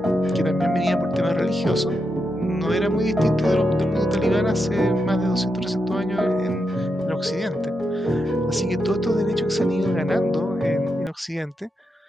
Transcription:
<<
  \new Staff \with { instrumentName = "Felt piano" } { \time 3/4 \key fis \major \tempo 4 = 116 << { dis''8 cis''8 eis''8 dis''8 cis''8 ais'8 | a'2 gis'8 a'8 | dis''8 cis''4 b'8 ais'4 | b'2 r8 dis''8~ |
dis''8 cis''8 cis''8 ais'8 cis''8 gis'8 | ais'8 b'8 ais'8 gis'8 ais'8 gis'8 | ais'4 cis''4 cis''8 cis''8 | } \\ { <fis' ais'>4. r4. | <d' fis'>2 r4 | <fis' ais'>8 <fis' ais'>4. <dis' fis'>4 | <dis' fis'>2 r8 <fis' ais'>8~ |
<fis' ais'>4 r2 | <cis' fis'>4. r4. | <cis' fis'>4 <fis' ais'>4. r8 | } >> }
  \new Staff \with { instrumentName = "Felt piano" } { \clef bass \time 3/4 \key fis \major <fis,, fis,>8 cis8 ais8 cis'8 cis8 ais8 | <d,, d,>8 a,8 d8 fis8 a,8 d8 | <dis,, dis,>8 ais,8 dis8 fis8 ais,8 dis8 | <b,, b,>8 fis8 b8 fis8 b8 fis8 |
fis,8 cis8 cis'4 ais4 | dis,8 ais,8 fis4 dis4 | fis,8 cis8 ais4 cis4 | }
>>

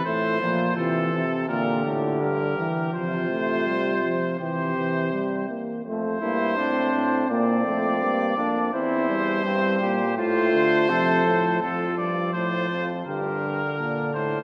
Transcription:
<<
  \new Staff \with { instrumentName = "Trumpet" } { \time 4/4 \key f \major \tempo 4 = 83 c''4 a'4 bes'8 r8 bes'4 | c''2 c''4. r8 | c''2 d''2 | c''2 c''2 |
a'8 d''8 c''4 bes'4. c''8 | }
  \new Staff \with { instrumentName = "Flugelhorn" } { \time 4/4 \key f \major f'2 g'2 | f'2 g'4. r8 | r8 e'8 d'4 c'4. d'8 | e'4 c'8 g'8 f'4 a'4 |
f'4 f'4 g'4 d'4 | }
  \new Staff \with { instrumentName = "Trombone" } { \clef bass \time 4/4 \key f \major a8 f8 e8 r8 d4. e8 | f8 a8 g8 f8 e8 e8 g8 bes8 | a8 bes8 c'4 bes8 a8 bes8 bes8 | c'8 g4. a4 f4 |
f2 d2 | }
  \new Staff \with { instrumentName = "Euphonium" } { \clef bass \time 4/4 \key f \major a,8 bes,8 c8 c8 bes,8 a,8 g,8 r8 | c2 c4. r8 | f,8 g,8 a,8 a,8 bes,8 f,8 g,8 f,8 | e,4 g,8 bes,8 a,8 d8 c8 a,8 |
f,8 g,8 a,8 f,8 g,4 bes,8 a,8 | }
>>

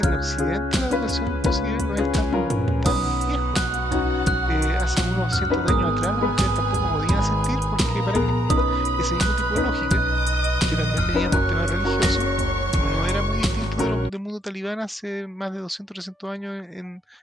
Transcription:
<<
  \new Staff \with { instrumentName = "Glockenspiel" } { \time 4/4 \key b \lydian \tempo 4 = 85 eis'''2. r4 | dis'''4 fis'''4 fis'''4. eis'''8 | dis'''4 dis'''4 b''4. r8 | dis'''4 fis'''4 fis'''4 r8 eis'''8 |
fis'''4 ais'''2 r4 | }
  \new Staff \with { instrumentName = "Violin section" } { \time 4/4 \key b \lydian r1 | <fis' fis''>1 | <gis' gis''>2. <ais ais''>4 | <b' b''>2 <dis'' dis'''>2 |
<cis'' cis'''>1 | }
  \new Staff \with { instrumentName = "Grand piano" } { \time 4/4 \key b \lydian <cis' eis' gis'>8 <cis' eis' gis'>8. <cis' eis' b'>8. <cis' eis' b'>8. <cis' eis' gis'>8 <cis' eis' ais'>8. | <cis' dis' b'>4~ <cis' dis' b'>16 r16 <cis' dis' fis'>4.~ <cis' dis' fis'>16 r8 <cis' dis' b'>16 | <b gis' ais'>8. <b gis' b'>4.~ <b gis' b'>16 r4 <b gis' ais'>8 | <cis' dis' ais' b'>4~ <cis' dis' ais' b'>16 r16 <cis' dis' b'>4.~ <cis' dis' b'>16 r8 <cis' dis' b'>16 |
<cis' fis' ais'>8. <cis' fis' ais'>4.~ <cis' fis' ais'>16 r4 <cis' fis' ais'>8 | }
  \new Staff \with { instrumentName = "Grand piano" } { \clef bass \time 4/4 \key b \lydian cis4. r2 r8 | b,4. r2 r8 | gis,4. r2 r8 | b,4. r2 r8 |
r1 | }
  \new Staff \with { instrumentName = "Upright bass" } { \clef bass \time 4/4 \key b \lydian cis,2 cis,4. ais,,8 | b,,4 b,,4 b,,4 ais,,8 fis,,8 | gis,,4 gis,,4 gis,,4 ais,,8 ais,,8 | b,,4 b,,4 b,,4 ais,,8 eis,,8 |
fis,,4 fis,,4 fis,,4 gis,,8 ais,,8 | }
  \new DrumStaff \with { instrumentName = "Drums" } \drummode { \time 4/4 <hh bd>8 hh8 <hh bd sn>16 hh16 <hh tomfh>16 tomfh16 <hh bd>8 <hh tomfh>16 hh16 <hh bd sn>16 tommh16 <hh toml>16 tomfh16 | <cymc hh bd>8 hh8 <hh bd sn>16 hh16 <hh tomfh>8 <hh bd>8 hh16 hh16 <hh bd sn>8 <hh tomfh>8 | <hh bd>8 hh8 <hh bd sn>16 hh16 <hh tomfh>8 <hh bd>8 hh16 hh16 <hh bd sn>8 <hh tomfh>8 | <hh bd>8 hh8 <hh bd sn>16 hh16 <hh tomfh>8 <hh bd>8 hh16 hh16 <hh bd sn>8 <hh tomfh>8 |
<hh bd>8 hh8 <hh bd sn>16 hh16 <hh tomfh>8 <hh bd>8 hh8 <hh bd sn>16 sn16 hh8 | }
>>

